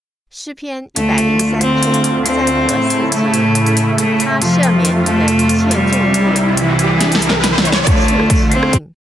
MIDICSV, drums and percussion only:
0, 0, Header, 1, 2, 480
1, 0, Start_track
1, 0, Key_signature, -1, "minor"
1, 0, Tempo, 431655
1, 1071, Time_signature, 4, 2, 24, 8
1, 9776, End_track
2, 0, Start_track
2, 0, Title_t, "Drums"
2, 1071, Note_on_c, 9, 42, 77
2, 1182, Note_off_c, 9, 42, 0
2, 1311, Note_on_c, 9, 42, 49
2, 1422, Note_off_c, 9, 42, 0
2, 1551, Note_on_c, 9, 42, 76
2, 1662, Note_off_c, 9, 42, 0
2, 1790, Note_on_c, 9, 42, 51
2, 1902, Note_off_c, 9, 42, 0
2, 2030, Note_on_c, 9, 42, 74
2, 2142, Note_off_c, 9, 42, 0
2, 2155, Note_on_c, 9, 42, 35
2, 2266, Note_off_c, 9, 42, 0
2, 2270, Note_on_c, 9, 42, 59
2, 2381, Note_off_c, 9, 42, 0
2, 2509, Note_on_c, 9, 42, 76
2, 2620, Note_off_c, 9, 42, 0
2, 2749, Note_on_c, 9, 42, 48
2, 2860, Note_off_c, 9, 42, 0
2, 2989, Note_on_c, 9, 42, 75
2, 3100, Note_off_c, 9, 42, 0
2, 3229, Note_on_c, 9, 42, 51
2, 3340, Note_off_c, 9, 42, 0
2, 3469, Note_on_c, 9, 42, 76
2, 3581, Note_off_c, 9, 42, 0
2, 3710, Note_on_c, 9, 42, 51
2, 3821, Note_off_c, 9, 42, 0
2, 3950, Note_on_c, 9, 42, 75
2, 4061, Note_off_c, 9, 42, 0
2, 4075, Note_on_c, 9, 42, 35
2, 4186, Note_off_c, 9, 42, 0
2, 4190, Note_on_c, 9, 42, 59
2, 4301, Note_off_c, 9, 42, 0
2, 4429, Note_on_c, 9, 42, 73
2, 4541, Note_off_c, 9, 42, 0
2, 4670, Note_on_c, 9, 42, 52
2, 4781, Note_off_c, 9, 42, 0
2, 4910, Note_on_c, 9, 42, 73
2, 5021, Note_off_c, 9, 42, 0
2, 5150, Note_on_c, 9, 42, 49
2, 5261, Note_off_c, 9, 42, 0
2, 5390, Note_on_c, 9, 42, 74
2, 5502, Note_off_c, 9, 42, 0
2, 5630, Note_on_c, 9, 42, 48
2, 5741, Note_off_c, 9, 42, 0
2, 5870, Note_on_c, 9, 42, 75
2, 5982, Note_off_c, 9, 42, 0
2, 5995, Note_on_c, 9, 42, 35
2, 6106, Note_off_c, 9, 42, 0
2, 6110, Note_on_c, 9, 42, 62
2, 6221, Note_off_c, 9, 42, 0
2, 6350, Note_on_c, 9, 42, 76
2, 6461, Note_off_c, 9, 42, 0
2, 6590, Note_on_c, 9, 42, 49
2, 6701, Note_off_c, 9, 42, 0
2, 6830, Note_on_c, 9, 42, 71
2, 6941, Note_off_c, 9, 42, 0
2, 7070, Note_on_c, 9, 42, 48
2, 7182, Note_off_c, 9, 42, 0
2, 7310, Note_on_c, 9, 42, 74
2, 7421, Note_off_c, 9, 42, 0
2, 7551, Note_on_c, 9, 42, 50
2, 7662, Note_off_c, 9, 42, 0
2, 7790, Note_on_c, 9, 38, 63
2, 7790, Note_on_c, 9, 42, 73
2, 7901, Note_off_c, 9, 38, 0
2, 7901, Note_off_c, 9, 42, 0
2, 7915, Note_on_c, 9, 42, 36
2, 7950, Note_on_c, 9, 38, 73
2, 8026, Note_off_c, 9, 42, 0
2, 8030, Note_on_c, 9, 42, 60
2, 8061, Note_off_c, 9, 38, 0
2, 8110, Note_on_c, 9, 38, 78
2, 8141, Note_off_c, 9, 42, 0
2, 8221, Note_off_c, 9, 38, 0
2, 8269, Note_on_c, 9, 38, 80
2, 8269, Note_on_c, 9, 42, 73
2, 8380, Note_off_c, 9, 38, 0
2, 8380, Note_off_c, 9, 42, 0
2, 8429, Note_on_c, 9, 38, 92
2, 8510, Note_on_c, 9, 42, 49
2, 8540, Note_off_c, 9, 38, 0
2, 8589, Note_on_c, 9, 38, 96
2, 8621, Note_off_c, 9, 42, 0
2, 8700, Note_off_c, 9, 38, 0
2, 8749, Note_on_c, 9, 36, 90
2, 8749, Note_on_c, 9, 42, 77
2, 8860, Note_off_c, 9, 42, 0
2, 8861, Note_off_c, 9, 36, 0
2, 8989, Note_on_c, 9, 42, 51
2, 9100, Note_off_c, 9, 42, 0
2, 9114, Note_on_c, 9, 37, 50
2, 9225, Note_off_c, 9, 37, 0
2, 9229, Note_on_c, 9, 36, 92
2, 9229, Note_on_c, 9, 42, 79
2, 9340, Note_off_c, 9, 42, 0
2, 9341, Note_off_c, 9, 36, 0
2, 9469, Note_on_c, 9, 42, 52
2, 9580, Note_off_c, 9, 42, 0
2, 9594, Note_on_c, 9, 37, 74
2, 9705, Note_off_c, 9, 37, 0
2, 9709, Note_on_c, 9, 42, 79
2, 9710, Note_on_c, 9, 36, 89
2, 9776, Note_off_c, 9, 36, 0
2, 9776, Note_off_c, 9, 42, 0
2, 9776, End_track
0, 0, End_of_file